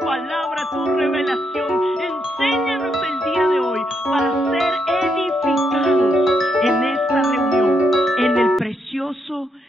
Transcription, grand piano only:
0.01 E4
0.72 C#4
0.85 F#4
0.99 C#4
1.13 F#4
1.55 A4
1.69 F#4
2.38 C#4
2.52 A#4
2.66 C#4
2.80 A#4
2.94 E5
3.22 C#5
3.36 F#4
4.05 C#4
4.19 A#4
4.33 C#4
4.47 A#4
4.60 E5
4.88 C#5
5.02 E4
5.44 C#4
5.72 C#4
5.85 F#4
5.99 C#4
6.13 F#4
6.27 C#5
6.55 A4
6.68 E4
7.10 C#4
7.38 C#4
7.52 F#4
7.65 C#4
7.79 F#4
7.93 C#5
8.21 A4
8.35 F#4

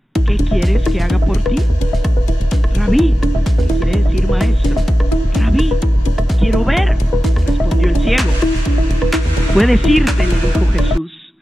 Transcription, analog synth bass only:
0.28 E1
0.39 E1
0.51 E1
0.75 E1
0.86 E1
0.98 E1
1.22 E1
1.33 E1
1.46 E1
1.69 E2
1.81 E1
1.93 E1
2.16 E1
2.28 E1
2.40 E1
2.64 E1
2.75 E1
2.87 E1
3.11 E1
3.22 E1
3.35 E1
3.58 E2
3.70 E1
3.82 E1
4.06 E1
4.17 E1
4.29 E1
4.53 E1
4.64 E1
4.76 E1
5.00 E1
5.11 E1
5.24 E1
5.47 E2
5.59 E1
5.71 E1
5.95 E1
6.06 E1
6.18 E1
6.42 E1
6.53 E1
6.65 E1
6.89 E1
7.00 E1
7.13 E1
7.36 E2
7.48 E1
7.60 E1
7.83 E1
7.95 E1
8.07 E1
8.31 E1
8.42 E1
8.54 E1
8.78 E1
8.89 E1
9.02 E1
9.25 E2
9.37 E1
9.49 E1
9.72 E1
9.84 E1
9.96 E1
10.20 E1
10.31 E1
10.43 E1
10.67 E1
10.78 E1
10.90 E1

